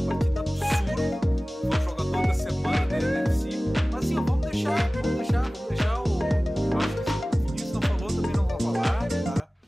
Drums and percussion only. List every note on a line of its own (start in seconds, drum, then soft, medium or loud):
0.11 cross-stick medium
0.21 kick loud
0.21 closed hi-hat medium
0.36 closed hi-hat medium
0.46 open hi-hat loud
0.61 cross-stick medium
0.72 kick loud
0.72 clap loud
0.72 closed hi-hat medium
0.87 closed hi-hat medium
0.97 open hi-hat loud
1.22 kick loud
1.22 closed hi-hat medium
1.38 closed hi-hat medium
1.48 open hi-hat loud
1.73 kick loud
1.73 clap loud
1.73 closed hi-hat medium
1.89 closed hi-hat medium
1.99 open hi-hat loud
2.14 cross-stick medium
2.24 kick loud
2.24 closed hi-hat medium
2.39 closed hi-hat medium
2.50 open hi-hat loud
2.65 cross-stick medium
2.75 kick loud
2.75 clap loud
2.75 closed hi-hat medium
2.90 closed hi-hat medium
3.00 open hi-hat loud
3.26 kick loud
3.26 closed hi-hat medium
3.41 closed hi-hat medium
3.51 open hi-hat loud
3.77 kick loud
3.77 clap loud
3.77 closed hi-hat medium
3.92 closed hi-hat medium
4.02 open hi-hat loud
4.17 cross-stick medium
4.27 kick loud
4.27 closed hi-hat medium
4.43 closed hi-hat medium
4.53 open hi-hat loud
4.68 cross-stick medium
4.78 kick loud
4.78 clap loud
4.78 closed hi-hat medium
4.94 closed hi-hat medium
5.04 open hi-hat loud
5.29 kick loud
5.29 closed hi-hat medium
5.45 clap soft
5.45 closed hi-hat medium
5.55 open hi-hat loud
5.80 kick loud
5.80 clap loud
5.80 closed hi-hat medium
5.95 closed hi-hat medium
6.05 kick medium
6.05 open hi-hat loud
6.21 cross-stick medium
6.21 closed hi-hat soft
6.31 kick loud
6.31 closed hi-hat medium
6.46 closed hi-hat medium
6.56 open hi-hat loud
6.72 cross-stick medium
6.72 closed hi-hat soft
6.82 clap loud
6.82 closed hi-hat medium
6.97 closed hi-hat medium
7.07 snare medium
7.07 open hi-hat loud
7.22 closed hi-hat soft
7.32 kick loud
7.32 closed hi-hat medium
7.32 maracas medium
7.48 closed hi-hat medium
7.48 low conga loud
7.48 maracas soft
7.58 open hi-hat loud
7.58 maracas loud
7.73 maracas soft
7.83 kick loud
7.83 clap loud
7.83 closed hi-hat medium
7.83 maracas soft
7.99 closed hi-hat medium
7.99 high conga medium
8.09 open hi-hat loud
8.09 maracas medium
8.24 cross-stick medium
8.24 maracas soft
8.34 kick loud
8.34 closed hi-hat medium
8.34 maracas soft
8.50 closed hi-hat medium
8.60 open hi-hat loud
8.60 high conga medium
8.60 maracas medium
8.74 cross-stick medium
8.74 maracas soft
8.85 kick loud
8.85 clap loud
8.85 closed hi-hat medium
8.85 maracas medium
9.00 closed hi-hat medium
9.10 open hi-hat loud
9.10 maracas loud
9.26 high conga medium
9.26 maracas soft
9.36 kick loud
9.36 closed hi-hat medium
9.36 maracas medium